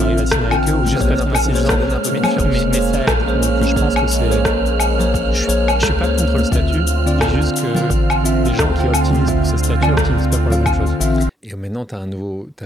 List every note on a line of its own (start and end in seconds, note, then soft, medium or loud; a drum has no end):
0.00 0.94 A1 medium
0.00 0.18 D3 medium
0.00 0.96 D3 medium
0.00 0.18 C4 medium
0.00 0.96 C4 medium
0.00 0.19 F4 medium
0.00 0.96 F4 medium
0.00 0.19 E5 loud
0.00 11.29 F6 medium
0.18 cabasa soft
0.31 kick loud
0.31 cross-stick loud
0.31 cabasa soft
0.50 0.96 D3 medium
0.50 0.97 C4 medium
0.50 0.97 F4 medium
0.50 0.97 G5 loud
0.50 cabasa soft
0.50 low woodblock medium
0.67 cabasa medium
0.86 high conga medium
0.86 cabasa soft
0.99 1.97 A#1 medium
0.99 6.48 G#3 medium
0.99 1.21 A#3 medium
0.99 6.48 A#3 medium
0.99 6.48 C#4 medium
0.99 1.22 G#4 medium
0.99 1.22 C5 medium
0.99 1.22 C#5 medium
0.99 kick loud
0.99 cabasa soft
1.21 cabasa soft
1.35 cabasa medium
1.35 low woodblock medium
1.54 2.18 A#3 medium
1.54 2.19 G#4 medium
1.54 2.19 C5 medium
1.54 2.19 C#5 medium
1.54 cabasa soft
1.69 kick loud
1.69 cross-stick medium
1.69 cabasa soft
1.90 cabasa soft
2.04 cabasa medium
2.23 2.69 A#3 medium
2.23 2.69 G#4 medium
2.23 2.69 C5 medium
2.23 2.70 C#5 medium
2.23 low conga medium
2.23 cabasa soft
2.23 low woodblock medium
2.38 3.01 F1 medium
2.38 kick loud
2.38 cabasa soft
2.59 cabasa soft
2.72 2.94 A#3 medium
2.72 2.94 G#4 medium
2.72 2.95 C5 medium
2.72 2.95 C#5 loud
2.72 cabasa medium
2.93 cabasa soft
3.07 5.42 A#1 medium
3.07 kick loud
3.07 cross-stick loud
3.07 cabasa soft
3.07 low woodblock medium
3.26 3.72 A#3 loud
3.26 3.73 G#4 medium
3.26 3.73 C5 medium
3.26 3.73 C#5 loud
3.26 cabasa soft
3.43 cabasa medium
3.62 high conga medium
3.62 cabasa soft
3.76 3.98 A#3 medium
3.76 3.98 G#4 medium
3.76 3.98 C5 medium
3.76 3.98 C#5 medium
3.76 kick loud
3.76 cabasa soft
3.96 cabasa soft
3.96 low woodblock medium
4.11 cabasa medium
4.30 4.94 A#3 medium
4.30 4.95 G#4 medium
4.30 4.95 C5 medium
4.30 4.95 C#5 loud
4.30 cabasa soft
4.45 kick loud
4.45 cross-stick medium
4.45 cabasa soft
4.66 cabasa soft
4.80 cabasa medium
4.80 low woodblock medium
4.98 5.45 A#3 medium
4.98 5.45 G#4 medium
4.98 5.45 C5 medium
4.98 5.46 C#5 medium
4.98 low conga medium
4.98 cabasa soft
5.14 kick loud
5.14 cabasa soft
5.35 cabasa soft
5.47 5.85 A#1 medium
5.47 5.69 A#3 medium
5.47 5.70 G#4 medium
5.47 5.70 C5 medium
5.47 5.70 C#5 loud
5.47 cabasa medium
5.68 cabasa soft
5.68 low woodblock medium
5.83 6.46 C#2 medium
5.83 kick loud
5.83 cross-stick medium
5.83 cabasa soft
6.02 6.48 A#3 medium
6.02 6.49 G#4 medium
6.02 6.49 C5 medium
6.02 6.49 C#5 loud
6.02 cabasa soft
6.18 cabasa medium
6.36 high conga medium
6.36 cabasa soft
6.51 7.49 D2 medium
6.51 6.73 D3 medium
6.51 11.29 D3 medium
6.51 6.73 C4 medium
6.51 11.29 C4 medium
6.51 11.29 F4 medium
6.51 6.74 F4 medium
6.51 6.74 E5 medium
6.51 kick loud
6.51 cabasa soft
6.73 cabasa soft
6.87 cabasa medium
7.06 7.70 D3 medium
7.06 7.71 C4 medium
7.06 7.71 F4 medium
7.06 7.71 D5 loud
7.06 cabasa soft
7.21 kick loud
7.21 cross-stick medium
7.21 cabasa soft
7.21 low woodblock medium
7.42 cabasa soft
7.56 cabasa medium
7.74 8.21 D3 medium
7.74 8.21 C4 medium
7.74 8.21 F4 medium
7.74 8.22 F5 medium
7.74 low conga medium
7.74 cabasa soft
7.90 8.52 A1 loud
7.90 kick loud
7.90 cabasa soft
8.10 cabasa soft
8.10 low woodblock medium
8.24 8.46 D3 medium
8.24 8.46 C4 medium
8.24 8.46 F4 medium
8.24 8.47 E5 medium
8.24 cabasa medium
8.45 cabasa soft
8.59 10.94 D2 medium
8.59 kick loud
8.59 cross-stick medium
8.59 cabasa soft
8.78 9.24 D3 medium
8.78 9.24 C4 medium
8.78 9.25 F4 medium
8.78 9.25 G5 loud
8.78 cabasa soft
8.94 cabasa medium
8.94 low woodblock medium
9.13 high conga medium
9.13 cabasa soft
9.27 9.49 D3 medium
9.27 9.49 C4 medium
9.27 9.50 F4 medium
9.27 9.50 E5 medium
9.27 kick medium
9.27 cabasa soft
9.49 cabasa soft
9.63 cabasa medium
9.81 10.46 D3 medium
9.81 10.46 C4 medium
9.81 10.47 F4 medium
9.81 10.47 D5 loud
9.81 cabasa soft
9.81 low woodblock medium
9.97 kick loud
9.97 cross-stick medium
9.97 cabasa soft
10.18 cabasa soft
10.32 cabasa medium
10.50 10.96 D3 medium
10.50 10.97 C4 medium
10.50 10.97 F4 medium
10.50 10.97 F5 medium
10.50 low conga medium
10.50 cabasa soft
10.66 kick medium
10.66 cabasa soft
10.66 low woodblock medium
10.86 cabasa soft
10.99 11.29 A1 medium
10.99 11.21 D3 medium
10.99 11.22 C4 medium
10.99 11.22 F4 medium
10.99 11.22 E5 loud
10.99 cabasa medium
11.21 cabasa soft